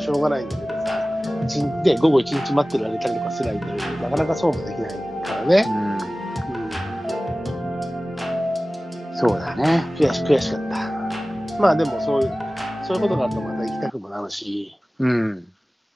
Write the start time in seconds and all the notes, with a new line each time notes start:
Already playing: C#2 C#3 A3 E4 G4 A#4 C#5 D5
0.14 C#5, closed hi-hat
0.51 A1 E5, kick, closed hi-hat
0.69 cross-stick
0.87 clap, closed hi-hat
1.23 E3 A3 G4 A#4 F5, closed hi-hat
1.27 C#5
1.42 A2, kick
1.59 F1 F3 C4 F4 G4 G#4 A4, kick, closed hi-hat
1.63 F5
1.69 A4
1.97 closed hi-hat
2.34 G5, clap, closed hi-hat
2.65 G5
2.70 F5, closed hi-hat
3.07 closed hi-hat
3.43 C2, kick, closed hi-hat
3.62 cross-stick
3.80 clap, closed hi-hat
4.15 G1 G3 A#3 F4 G4 A4 A#4 C5 F5, kick, closed hi-hat
4.53 G1 G5, kick, closed hi-hat
4.90 closed hi-hat
5.26 clap, closed hi-hat
5.63 A5, closed hi-hat
6.00 A#5, closed hi-hat
6.36 G1 G5, kick, closed hi-hat
6.55 cross-stick
6.72 G2, clap, closed hi-hat
7.04 E5
7.08 G3 G4 A4 A#4 C5 F5 A5, closed hi-hat
7.27 G1, kick
7.45 F1 F3 C4 F4 G4 A4 C5 C6, kick, closed hi-hat
7.82 closed hi-hat
8.19 E5, clap, closed hi-hat
8.56 F5, closed hi-hat
8.74 closed hi-hat
8.92 closed hi-hat
9.29 F1, kick, closed hi-hat
9.48 cross-stick
9.66 clap, closed hi-hat
10.00 F1 F3 C4 G4 A4, kick, closed hi-hat
10.04 E5
10.37 A1 A2 A3 C#4 G4 A#4 G5, kick, closed hi-hat
10.41 C#5
10.75 closed hi-hat
11.12 clap, closed hi-hat
11.30 C#2
11.48 F5, closed hi-hat
11.85 E5 A#5, closed hi-hat
12.08 C#6
12.21 A1 G5, kick, closed hi-hat
12.31 E6
12.40 cross-stick
12.58 clap, closed hi-hat
12.89 A#5
12.93 A2 A3 G4 A#4 A5, closed hi-hat
12.98 E5
13.13 A2, kick
13.30 D1 D3 A3 E4 F4 G5, kick, closed hi-hat
13.34 C5
13.68 closed hi-hat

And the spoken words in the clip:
しょうがないんだけどさ、一日で午後一日待ってられたりとかすらいいんだけど、なかなかそうもできないからね。うん。うん。そうだね。悔し、悔しかった。まあでもそういう、そういうことがあるとまた行きたくもなるし、うん。